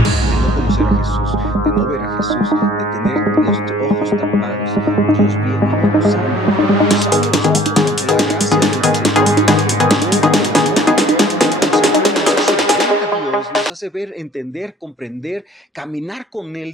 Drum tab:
CC |x---------------|----------------|----------------|----------------|
HH |----------------|----------------|----------------|----------------|
SD |----------------|----------------|----------------|----------------|

CC |----------------|----------------|----------------|----------------|
HH |xxoxxxoxxxoxxxox|xxoxxxoxxxoxxxox|xxoxxxoxxxoxxxox|xxoxxxox--------|
SD |o---o---o---o---|o---o---o---o---|o-o-o-o-o-o-o-o-|oooooooo------oo|